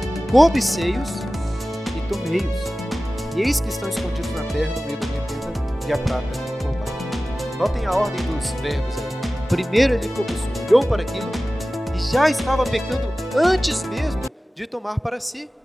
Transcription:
Already playing: A3 D4 F#4 A4 D5 A5
0.02 A1 F#3, kick, closed hi-hat, mid tom
0.16 A1 D4, closed hi-hat, mid tom
0.29 D2 A4, kick, closed hi-hat, mid tom
0.35 mid tom
0.42 F#3, closed hi-hat, mid tom
0.49 mid tom
0.55 A1 F#4, closed hi-hat, mid tom
0.62 mid tom
0.68 A1 F#3, closed hi-hat, mid tom
0.75 mid tom
0.81 D2 A3 D4 F#4 A4, kick, closed hi-hat, mid tom
0.88 mid tom
0.95 F#4, closed hi-hat, mid tom
1.01 mid tom
1.08 A1 F#3, closed hi-hat, mid tom
1.14 mid tom
1.21 A1 D4, closed hi-hat, mid tom
1.28 mid tom
1.34 A1 A3 C#4 E4 A4 C#5 E5 C#6, kick, closed hi-hat, crash, cabasa
1.47 closed hi-hat
1.60 A2 A4, open hi-hat, cabasa
1.74 A2, closed hi-hat, cabasa
1.87 A1, kick, snare, clap, closed hi-hat, cabasa
2.13 A2 B4, open hi-hat, cabasa
2.26 A2, closed hi-hat, cabasa
2.39 A1 C#5, kick, closed hi-hat, cabasa
2.53 high tom
2.66 A2 A3 C#4 E4 A4, open hi-hat, cabasa
2.79 A2 A4, closed hi-hat, high tom, cabasa
2.92 A1 A4, kick, snare, clap, closed hi-hat, cabasa
3.05 closed hi-hat
3.18 A2, open hi-hat, cabasa
3.31 A2, closed hi-hat, cabasa
3.45 A1 A3 C#4 E4 A4 B5, kick, closed hi-hat, cabasa
3.58 closed hi-hat
3.71 A2 C#5, open hi-hat, cabasa
3.84 A2, closed hi-hat, cabasa
3.97 A1, kick, snare, clap, closed hi-hat, cabasa
4.23 A2 D5, kick, snare, open hi-hat, cabasa
4.37 A2, closed hi-hat, cabasa
4.50 A1 E5, kick, closed hi-hat, cabasa
4.76 A2, open hi-hat, cabasa
4.89 A2 C#5, closed hi-hat, cabasa
5.02 A1 C#5, kick, snare, clap, closed hi-hat, cabasa
5.16 closed hi-hat
5.29 A2 A3 C#4 E4 A4, open hi-hat, cabasa
5.42 A2, closed hi-hat, cabasa
5.55 C2 A3 C4 E4 G4 G5 A5, kick, closed hi-hat, cabasa
5.68 closed hi-hat
5.81 C3 B4, open hi-hat, cabasa
5.95 C3, closed hi-hat, cabasa
6.08 C2, kick, snare, clap, closed hi-hat, cabasa
6.34 C3 C5, open hi-hat, cabasa
6.47 C3, closed hi-hat, cabasa
6.60 C2, kick, closed hi-hat, cabasa
6.73 high tom
6.87 C3 A3 C4 E4 G4 B4, open hi-hat, cabasa
7.00 C3, closed hi-hat, high tom, cabasa
7.13 C2, kick, snare, clap, closed hi-hat, cabasa
7.26 closed hi-hat
7.39 C3 C5, open hi-hat, cabasa
7.52 C3, closed hi-hat, cabasa
7.65 C2 A3 C4 E4 G4 F#5, kick, closed hi-hat, cabasa
7.79 closed hi-hat
7.92 C3 A4, open hi-hat, cabasa
8.05 C3, closed hi-hat, cabasa
8.18 C2, kick, snare, clap, closed hi-hat, cabasa
8.31 closed hi-hat
8.44 C3 B4, kick, snare, open hi-hat, cabasa
8.58 C3, closed hi-hat, cabasa
8.71 C2 C5, kick, closed hi-hat, cabasa
8.97 C3, open hi-hat, cabasa
9.10 C3, closed hi-hat, cabasa
9.23 C2, kick, snare, clap, closed hi-hat, cabasa
9.37 closed hi-hat
9.50 C3 A3 C4 E4 C5, open hi-hat, cabasa
9.63 C3, closed hi-hat, cabasa
9.76 A1 A3 C#4 E4 A4 C#5 A5 E6, kick, closed hi-hat, cabasa
9.89 A3, closed hi-hat
10.02 A2 E4 A4, open hi-hat, cabasa
10.16 A2 A3, closed hi-hat, cabasa
10.29 A1, kick, snare, clap, closed hi-hat, cabasa
10.42 A4
10.55 A2 A3 C#5, open hi-hat, cabasa
10.68 A2 E4, closed hi-hat, cabasa
10.81 A1 B4, kick, closed hi-hat, cabasa
10.95 A3, high tom
11.08 A2 A3 C#4 E4 A4, open hi-hat, cabasa
11.21 A2 A3, closed hi-hat, high tom, cabasa
11.34 A1, kick, snare, clap, closed hi-hat, cabasa
11.47 A4, closed hi-hat
11.60 A2 A3, open hi-hat, cabasa
11.73 A2 E4, closed hi-hat, cabasa
11.87 A1 A3 C#4 E4 A4, kick, closed hi-hat, cabasa
12.00 A3, closed hi-hat
12.13 A2 E4 C#5, open hi-hat, cabasa
12.26 A2 A3, closed hi-hat, cabasa
12.39 A1, kick, snare, clap, closed hi-hat, cabasa
12.52 A4
12.65 A2 A3 E5, kick, snare, open hi-hat, cabasa
12.79 A2 E4, closed hi-hat, cabasa
12.92 A1 C#5, kick, closed hi-hat, cabasa
13.05 A3
13.18 A2 E4 B4, open hi-hat, cabasa
13.31 A2 A3, closed hi-hat, cabasa
13.45 A1, kick, snare, clap, closed hi-hat, cabasa
13.58 A4, closed hi-hat
13.71 A2 A3 C#4 E4 A4, open hi-hat, cabasa
13.84 A2 E4, closed hi-hat, cabasa
13.97 C2 A3 C4 E4 G4 C5 G5, kick, closed hi-hat, cabasa
14.10 G3, closed hi-hat
14.23 C3 C4 A4, open hi-hat, cabasa

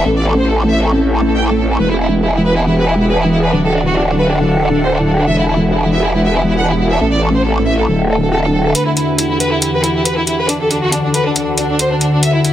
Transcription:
0.05 A1 A3 C4 E4 A4
0.17 D5
0.27 A4
0.39 C5
0.49 A4
0.60 A4
0.71 E5
0.82 A4
0.92 A4
1.14 A4
1.26 A4
1.36 G5
1.47 A4
1.58 A4
1.69 A4
1.79 E1 E3 B3 F#4 G4 B4
1.91 E4
2.01 E4
2.23 E4
2.34 E4
2.45 B4
2.56 E4
2.66 E4
2.78 B4
2.88 E4
2.99 E4
3.10 B4
3.21 E4
3.31 E4
3.43 B4
3.53 D1 D3 D4 A4
3.65 A4
3.75 D4
3.86 F#4
3.97 D4
4.08 D4
4.18 B4
4.30 D4
4.40 D4
4.62 D4
4.73 D4
4.84 C5
4.95 D4
5.05 D4
5.17 D4
5.27 E1 E3 B3 F#4 G4 E5
5.39 E4
5.49 E4
5.71 E4
5.82 E4
5.92 E5
6.04 E4
6.14 E4
6.26 E5
6.36 E4
6.47 E4
6.57 F#5
6.69 E4
6.79 E4
6.91 E5
7.01 A1 A3 C4 E4 A4
7.12 D5
7.23 A4
7.34 C5
7.44 A4
7.56 A4
7.66 E5
7.78 A4
7.88 D1 D3 D4 F#4 A4
8.10 A4
8.21 A4
8.31 A4
8.43 A4
8.53 A4
8.65 A4
8.75 E2 E3 F#4 G4 B4, closed hi-hat
8.86 E4
8.97 E4, closed hi-hat
9.18 E4, closed hi-hat
9.30 E4
9.40 B4, closed hi-hat
9.52 E4
9.62 E4, closed hi-hat
9.73 B4
9.84 E4, closed hi-hat
9.95 E4
10.05 B4, closed hi-hat
10.17 E4
10.27 E4, closed hi-hat
10.39 B4
10.49 D2 D3 D4 F#4 A4, closed hi-hat
10.60 A4
10.71 D4, closed hi-hat
10.82 F#4
10.92 D4, closed hi-hat
11.04 D4
11.14 B4, closed hi-hat
11.26 D4
11.36 D4, closed hi-hat
11.58 D4, closed hi-hat
11.69 D4
11.79 C5, closed hi-hat
11.91 D4
12.01 D4, closed hi-hat
12.12 D4
12.23 E2 E3 G4 E5, closed hi-hat
12.34 E4
12.44 E4, closed hi-hat

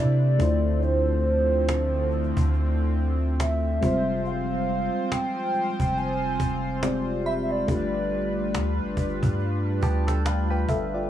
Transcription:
Already playing: C3 A3 D4 E4 G4 C5 D5 G6
0.38 D2 D3 F3 A3 C4 D4 E4 F4, cajon bass
0.43 C5
0.83 C5, cajon slap
1.69 cajon slap
2.11 cajon slap
2.24 cajon slap
2.37 D2, cajon bass
2.54 cajon slap
3.40 E5, cajon slap
3.81 F1 F3 G3 G#3 C4 F4 C5, cajon bass
3.85 C5
4.25 F5, cajon slap
5.12 G5, cajon slap
5.54 cajon slap
5.66 cajon slap
5.80 F1, cajon bass
5.97 G#5, cajon slap
6.40 F1, cajon bass
6.82 G#3 C4 F4 G4 D5, cajon slap
7.26 E5 B5
7.43 E5
7.51 D5
7.67 G1 G3 A3 D4 F4 G4 B4, cajon bass
7.71 B4
8.54 D2, cajon slap
8.79 G1
8.97 G1, cajon bass
9.10 cajon slap
9.23 G2, cajon bass
9.40 cajon slap
9.83 D2 B3 G4 A5, cajon bass
10.07 A4 G5, cajon slap
10.25 D4 B4 F5 A5, cajon slap
10.50 D4 B4 G5
10.69 G1 A4 E5 F5, cajon bass
10.94 F4 D5

